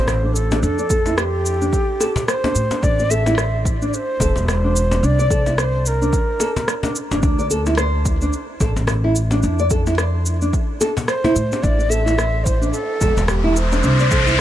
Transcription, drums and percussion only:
0.08 cajon bass medium
0.08 cross-stick medium
0.08 cabasa soft
0.36 cabasa medium
0.51 cajon slap medium
0.51 cabasa soft
0.63 cabasa soft
0.79 cabasa soft
0.90 kick loud
0.90 cabasa medium
1.06 cajon slap medium
1.06 cabasa soft
1.18 cross-stick loud
1.18 cabasa soft
1.46 cabasa medium
1.62 cabasa soft
1.73 kick medium
1.73 cabasa soft
2.00 cajon slap medium
2.00 cabasa medium
2.16 cajon bass medium
2.16 cajon slap medium
2.16 cabasa soft
2.28 cross-stick medium
2.28 cabasa soft
2.44 cajon bass medium
2.44 cajon slap medium
2.55 cabasa medium
2.71 cajon slap medium
2.71 cabasa soft
2.83 kick loud
2.83 cabasa soft
2.99 cabasa soft
3.11 cabasa medium
3.26 cajon slap medium
3.26 cabasa soft
3.38 cross-stick medium
3.38 cabasa soft
3.65 kick medium
3.65 cabasa medium
3.82 cabasa soft
3.94 cabasa soft
4.20 cajon bass medium
4.20 kick loud
4.20 cabasa medium
4.36 cajon slap medium
4.36 cabasa soft
4.48 cajon bass medium
4.48 cross-stick medium
4.48 cabasa soft
4.76 cabasa medium
4.91 cajon slap medium
4.91 cabasa soft
5.04 cabasa soft
5.19 cabasa soft
5.30 kick loud
5.30 cabasa medium
5.46 cajon slap medium
5.46 cabasa soft
5.58 cross-stick medium
5.58 cabasa soft
5.86 cabasa medium
6.02 cabasa soft
6.13 kick loud
6.13 cabasa soft
6.40 cajon slap medium
6.40 cabasa medium
6.56 cajon bass medium
6.56 cajon slap medium
6.56 cabasa soft
6.68 cross-stick medium
6.68 cabasa soft
6.83 cajon bass medium
6.83 cajon slap medium
6.83 cabasa soft
6.96 cabasa medium
7.11 cajon slap medium
7.11 cabasa soft
7.23 kick loud
7.23 cabasa soft
7.39 cabasa soft
7.51 cabasa medium
7.66 cajon slap medium
7.66 cabasa soft
7.78 cross-stick medium
7.78 cabasa soft
8.05 kick medium
8.05 cabasa medium
8.21 cabasa soft
8.33 cabasa soft
8.61 kick loud
8.61 cajon bass medium
8.61 cabasa medium
8.76 cajon slap medium
8.76 cabasa soft
8.87 cajon bass medium
8.87 cross-stick medium
8.87 cabasa soft
9.16 cabasa medium
9.31 cajon slap medium
9.31 cabasa soft
9.43 cabasa soft
9.59 cabasa soft
9.70 kick loud
9.70 cabasa medium
9.86 cajon slap medium
9.86 cabasa soft
9.98 cross-stick medium
9.98 cabasa soft
10.26 cabasa medium
10.42 cabasa soft
10.53 kick loud
10.53 cabasa soft
10.81 cajon slap medium
10.81 cabasa medium
10.97 cajon bass medium
10.97 cajon slap medium
10.97 cabasa soft
11.08 cross-stick medium
11.08 cabasa soft
11.24 cajon bass medium
11.24 cajon slap medium
11.36 cabasa medium
11.52 cajon slap medium
11.52 cabasa soft
11.64 kick loud
11.64 cabasa soft
11.80 cabasa soft
11.91 cabasa medium
12.07 cajon slap medium
12.07 cabasa soft
12.19 cross-stick medium
12.19 cabasa soft
12.46 kick medium
12.46 cabasa medium
12.62 cabasa soft
12.74 cabasa soft
13.01 kick loud
13.01 cajon bass medium
13.01 cabasa medium
13.17 cajon slap medium
13.17 cabasa soft
13.28 cajon bass medium
13.28 cross-stick medium
13.28 cabasa soft
13.56 cabasa medium
13.72 cajon slap medium
13.72 cabasa soft
13.83 cabasa soft
13.99 cabasa soft
14.11 kick loud
14.11 cabasa medium
14.27 cajon slap medium
14.27 cabasa soft

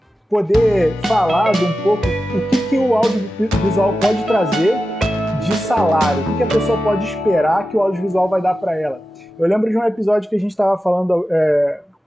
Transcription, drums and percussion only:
0.54 kick medium
0.54 ride medium
1.04 snare medium
1.04 ride medium
1.54 snare medium
1.54 ride medium
2.03 kick medium
2.03 ride medium
2.52 snare medium
2.52 ride medium
3.03 snare medium
3.03 ride medium
3.52 kick loud
3.52 clap medium
3.52 ride soft
3.66 clap soft
4.03 snare medium
4.03 clap medium
4.03 ride medium
4.52 snare medium
4.52 clap medium
4.52 ride medium
5.02 kick loud
5.02 clap medium
5.02 ride medium
5.15 clap soft
5.28 clap soft
5.52 snare medium
5.52 clap medium
5.52 ride medium
5.78 clap soft
5.90 clap soft
6.02 snare medium
6.02 clap medium
6.02 ride medium
6.14 clap soft
6.51 clap medium

